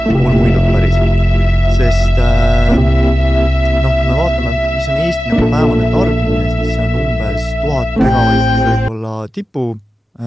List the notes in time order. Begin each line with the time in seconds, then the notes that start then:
Already playing: E5
0.06 A3 E4
0.10 F1 F4
0.15 G4
2.68 A#3 C4
2.73 C2 E4
2.78 G4
5.32 A#3 D4
5.38 A#1 F4 A4
7.96 A3 C4
8.00 A1 C4 E4 G5
8.05 G4